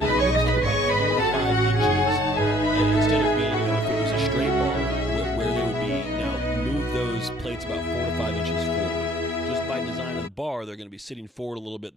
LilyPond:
<<
  \new Staff \with { instrumentName = "Violin section" } { \time 4/4 \key e \major \tempo 4 = 95 b''16 cis'''16 dis'''16 b''16 cis'''8 b''8 a''16 gis''16 fis''8 gis''8 a''8 | gis''8 b''16 gis''16 a''8 gis''8 fis''16 e''16 dis''8 e''8 fis''8 | e''16 dis''16 e''16 fis''16 gis''16 fis''16 e''16 cis''16 dis''16 cis''16 dis''8 fis''4 | e''1 | }
  \new Staff \with { instrumentName = "Violin section" } { \time 4/4 \key e \major dis''4 dis''4 fis''4 fis''4 | e''2 e''2 | e''4 e''4 dis''4 dis''8 r8 | e''1 | }
  \new Staff \with { instrumentName = "Viola section" } { \time 4/4 \key e \major << { gis'4 gis'4 fis'4 cis''4 | b'4 b'4 a'2 | gis'4 gis'4 b'4 b'8 r8 | gis'1 | } \\ { dis'4 b4 cis'4 dis'4~ | dis'2 cis'2~ | cis'4 b4 b4 dis'8 r8 | b1 | } >> }
  \new Staff \with { instrumentName = "Cello section" } { \time 4/4 \key e \major b'16 cis''16 dis''16 b'16 cis''8 b'8 a'16 gis'16 fis'8 gis'8 a'8 | gis'8 b'16 gis'16 a'8 gis'8 fis'16 e'16 dis'8 e'8 fis'8 | e'16 dis'16 e'16 fis'16 gis'16 fis'16 e'16 cis'16 dis'16 cis'16 dis'8 fis'4 | e'1 | }
  \new Staff \with { instrumentName = "Double bass section" } { \clef bass \time 4/4 \key e \major b,,4 gis,,4 a,,4 fis,,4 | gis,,2 a,,4 cis,4 | b,,2 b,,4. r8 | e,1 | }
>>